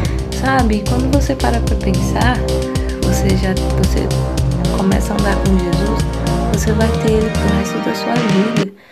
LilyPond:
<<
  \new Staff \with { instrumentName = "Analog synth pad" } { \time 4/4 \key c \phrygian \tempo 4 = 111 << { <ees c' g' c''>1~ | <ees c' g' c''>1 | <f des' bes' des''>1 | <g ees' bes' ees''>1 | } \\ { g1~ | g1 | bes1~ | bes1 | } >> }
  \new Staff \with { instrumentName = "Detuned saw bass" } { \clef bass \time 4/4 \key c \phrygian c,8 c,8 c,8 c,8 c,8 c,8 c,8 c,8 | c,8 c,8 c,8 c,8 c,8 c,8 c,8 c,8 | bes,,8 bes,,8 bes,,8 bes,,8 bes,,8 bes,,8 bes,,8 bes,,8 | ees,8 ees,8 ees,8 ees,8 r2 | }
  \new DrumStaff \with { instrumentName = "Drums" } \drummode { \time 4/4 <hh bd toml>16 hh16 hho16 <hh toml>16 <hh bd>16 hh16 <hho toml>16 hh16 <hh bd toml>16 hh16 hho16 hh16 <hh bd>16 hh16 <hho toml>8 | <hh bd toml>16 hh16 hho16 hh16 <hh bd>16 hh16 <hho toml>16 hh16 <hh bd toml>16 hh16 hho16 <hh toml>16 <hh bd>16 hh16 <hho toml>8 | <hh bd toml>16 hh16 <hho toml>16 hh16 <hh bd toml>16 hh16 <hho toml>16 hh16 <hh bd toml>16 hh16 <hho toml>16 hh16 <hh bd toml>16 hh16 <hho toml>8 | <hh bd toml>16 <hh toml>16 <hho toml>16 <hh toml>16 <hh bd toml>16 <hh toml>16 <hho toml>16 <hh toml>16 r4 sn16 sn8 sn16 | }
>>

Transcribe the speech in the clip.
Sabe, quando você para para pensar, você já você começa a andar com Jesus, você vai ter ele pro resto da sua vida.